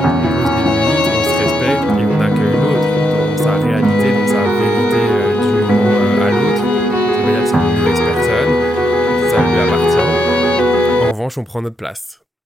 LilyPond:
<<
  \new Staff \with { instrumentName = "Violin" } { \time 3/4 \key gis \minor \tempo 4 = 98 cis''2. | b'2~ b'8 r8 | b'4 ais'4 gis'4 | b'4 ais'8 gis'8 fis'4 |
gis'8 ais'8 b'4 b'4 | ais'8 gis'8 cis''4 b'4 | }
  \new Staff \with { instrumentName = "Ambient pad" } { \time 3/4 \key gis \minor << { <cis' gis'>2. | <b ais''>2. | <b gis'>2.~ | <b gis'>2. |
<b gis'>2.~ | <b gis'>2. | } \\ { dis'2.~ | dis'2. | fis'2.~ | fis'2. |
fis'2.~ | fis'2. | } >> }
  \new Staff \with { instrumentName = "Felt piano" } { \time 3/4 \key gis \minor \tuplet 3/2 { e,8 e8 cis'8 e8 dis'8 e8 gis'8 e8 cis'8 } | \tuplet 3/2 { gis,8 dis8 b8 dis8 dis'8 dis8 b'8 dis8 b8 } | gis,16 gis'16 b16 gis'16 fis'16 gis'16 b16 gis'16 fis'16 gis'16 b16 gis'16 | gis,16 fis'16 b16 gis'16 fis'16 gis'16 b16 gis'16 fis'16 gis'16 b16 gis'16 |
e,16 gis'16 b16 gis'16 fis'16 gis'16 b16 gis'16 fis'16 gis'16 b16 gis'16 | e,16 fis'16 b16 gis'16 fis'16 gis'16 b16 gis'16 fis'16 gis'16 b16 gis'16 | }
>>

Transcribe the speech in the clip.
on pose des limites, on se respecte et on accueille l'autre dans sa réalité, dans sa vérité euh, du moment euh, à l'autre ça veut pas dire que c'est une mauvaise personne, ça lui appartient. En revanche, on prend notre place.